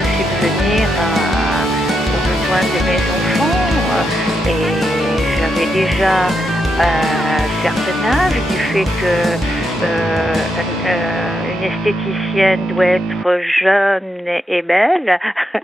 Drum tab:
CC |--------|--------|--------|--------|
HH |o-o-o-o-|o-o-o-o-|o-o-o---|o-o-o-o-|
SD |--o---o-|--o---o-|--o---oo|--o---o-|
T1 |--------|--------|--------|--------|
T2 |--------|--------|--------|--------|
FT |--------|--------|--------|--------|
BD |o--oo--o|---oo--o|o--oo---|o---oo--|

CC |--------|--------|--------|x-------|
HH |o-o-o-o-|o-o-o-o-|o-o-----|--------|
SD |--o---o-|--o---o-|--o-o---|o-------|
T1 |--------|--------|-----o--|--------|
T2 |--------|--------|------o-|--------|
FT |--------|--------|-------o|--------|
BD |o---oo--|o---oo--|o--o----|--------|

CC |--------|
HH |--------|
SD |--------|
T1 |--------|
T2 |--------|
FT |--------|
BD |--------|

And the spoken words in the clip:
subvenir à, aux besoins de mes enfants. Euh, et j'avais déjà un certain âge du fait que euh, euh, une esthéticienne doit être jeune et belle,